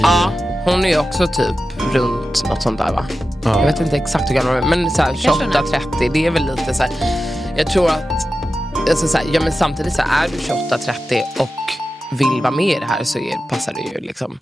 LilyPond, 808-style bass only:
\new Staff \with { instrumentName = "808-style bass" } { \clef bass \time 4/4 \key d \phrygian \tempo 4 = 138 d,,8. d,16 d,,8 d,,4 d,,8. d,,8 c,,16 | d,,4. d,,8. d,16 d,,8. d,,8 d,16 | d,,4 d,,8 d,,8. f,,16 d,,8 d,16 d,8. | d,,4. d,,8. d,16 d,,8. d,,8. |
d,,8. d,16 d,,8 d,,4 d,,8. d,,8 c,,16 | d,,4. d,,8. d,16 d,,4. | r1 | r1 | }